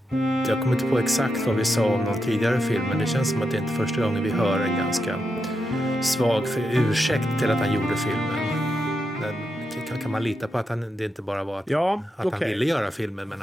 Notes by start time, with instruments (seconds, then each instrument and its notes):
0.11 handpan C3 C4, cello C4
0.68 cello A#3
0.83 handpan G4
1.18 handpan D#4
1.38 cello A3
1.52 handpan A#2, cello A#3
1.87 handpan F4
2.07 cello A3
2.23 cello A#3
2.58 handpan A#3
2.76 cello C4
2.92 handpan D#3, cello A#3
3.28 handpan G4
3.62 cello A#3
3.98 handpan A#3
4.32 handpan F3, cello C4
4.67 handpan F4
4.96 cello A#3
5.02 cello A3
5.37 handpan A3
5.57 cello A#3
5.71 handpan C3 C4, cello C4
6.42 handpan G4
6.75 handpan D#3, cello D4
7.11 handpan A#2, cello C4
7.47 handpan F4
7.83 cello D4
8.16 handpan A#3
8.37 cello D#4
8.51 handpan D#3, cello D4
8.87 handpan G4
9.17 cello F4
9.23 cello D#4
9.57 handpan A#3
9.92 handpan C3
10.28 handpan G4
10.98 handpan A#3